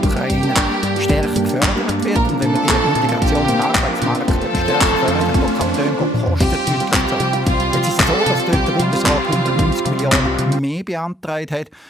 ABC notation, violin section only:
X:1
M:4/4
L:1/8
Q:1/4=113
K:Cmix
V:1 name="Violin section"
[Gg]6 z2 | [Bb] [Aa]3 [Gg]3 [Gg] | [Aa]6 z2 | [Gg]2 [Gg]2 [Ff]2 [Aa]2 |
[Gg] [Ff]6 z |]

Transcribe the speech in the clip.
Ukraine stärker gefördert wird. Und wenn man die Integration in den Arbeitsmarkt eben stärker fördert, dann Kantone gehen Kosten deutlich zurück. Jetzt ist es so, dass dort der Bundesrat 190 Millionen mehr beantragt hat